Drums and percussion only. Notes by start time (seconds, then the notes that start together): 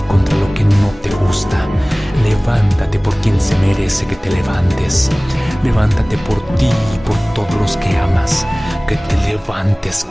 0.14 kick
0.30 snare, closed hi-hat
0.71 snare, open hi-hat
1.11 closed hi-hat
1.51 kick, closed hi-hat
1.74 kick
1.91 snare, closed hi-hat
2.14 snare
2.31 closed hi-hat
2.54 snare
2.71 kick, closed hi-hat
3.11 closed hi-hat
3.34 kick
3.51 snare, closed hi-hat
3.74 closed hi-hat
3.91 closed hi-hat
4.14 closed hi-hat
4.31 closed hi-hat
4.53 closed hi-hat
4.70 closed hi-hat
4.94 kick
5.11 snare, closed hi-hat
5.34 snare
5.51 closed hi-hat
5.74 kick
5.91 kick, closed hi-hat
6.14 snare
6.31 closed hi-hat
6.54 kick
6.71 snare, closed hi-hat
7.11 snare, open hi-hat
7.51 closed hi-hat
7.91 kick, closed hi-hat
8.14 kick
8.31 snare, closed hi-hat
8.54 snare
8.71 closed hi-hat
8.94 snare
9.10 kick, closed hi-hat